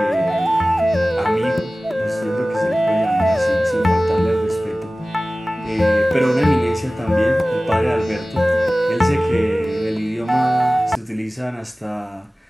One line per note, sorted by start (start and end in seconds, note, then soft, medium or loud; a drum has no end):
0.00 1.99 A2 medium
0.00 0.19 E3 medium
0.00 0.81 A3 medium
0.00 0.14 C5 medium
0.13 0.32 E5 medium
0.20 2.59 E3 medium
0.28 0.34 F#5 medium
0.28 tabla na medium
0.32 0.40 E5 medium
0.39 0.48 F#5 medium
0.47 0.80 A5 medium
0.60 tabla na medium
0.60 tabla ge medium
0.79 1.39 A3 medium
0.79 0.96 E5 medium
0.94 1.13 C5 medium
0.94 tabla ge medium
1.11 1.26 B4 medium
1.26 1.45 A4 medium
1.26 tabla na medium
1.39 3.20 A3 medium
1.39 1.59 C5 medium
1.58 tabla ke medium
1.84 1.93 E5 medium
1.91 2.16 C5 medium
1.91 tabla te medium
2.00 4.38 A2 medium
2.16 2.25 C5 medium
2.22 2.57 B4 medium
2.22 tabla te medium
2.55 2.74 C5 medium
2.55 tabla tin medium
2.60 4.98 E3 medium
2.72 3.06 E5 medium
2.88 tabla na medium
3.04 3.23 F#5 loud
3.20 3.78 A3 medium
3.20 3.39 E5 loud
3.20 tabla na medium
3.20 tabla ge medium
3.38 3.72 C5 medium
3.53 tabla ge soft
3.70 3.86 B4 medium
3.78 5.57 A3 medium
3.85 4.79 A4 medium
3.85 tabla na loud
3.85 tabla ge medium
4.18 tabla ge medium
4.39 6.76 A2 medium
4.50 tabla te medium
4.82 tabla te medium
4.98 7.35 E3 medium
5.15 tabla na medium
5.47 tabla na medium
5.57 6.17 A3 medium
5.79 6.14 C5 loud
5.79 tabla tin medium
5.79 tabla ge medium
6.11 6.44 B4 medium
6.11 tabla ke medium
6.17 7.95 A3 medium
6.43 6.74 A4 medium
6.43 tabla na medium
6.43 tabla ge medium
6.77 10.77 A2 medium
7.07 7.42 C5 medium
7.07 tabla tin medium
7.07 tabla ge medium
7.35 9.00 E3 medium
7.40 7.64 B4 medium
7.40 tabla ke medium
7.65 7.73 B4 medium
7.72 8.04 A4 medium
7.72 tabla na medium
7.72 tabla ge medium
7.95 8.53 A3 medium
8.36 8.69 C5 medium
8.36 tabla tin medium
8.36 tabla ge medium
8.53 9.60 A3 medium
8.67 9.00 B4 medium
8.67 tabla ke medium
9.00 10.95 E3 medium
9.00 9.92 A4 medium
9.00 tabla na loud
9.00 tabla ge medium
9.32 tabla ge medium
9.60 10.19 A3 medium
9.64 tabla te medium
9.96 tabla te medium
10.19 10.95 A3 medium
10.28 10.94 F#5 loud
10.28 tabla na medium
10.60 tabla na medium
10.77 10.95 A2 medium
10.92 tabla na medium
10.92 tabla ge medium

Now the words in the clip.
amigo, pues yo creo que se le puede llamar así, sin faltarle al respeto, eh, pero una eminencia también, el padre Alberto, y él dice que en el idioma se utilizan hasta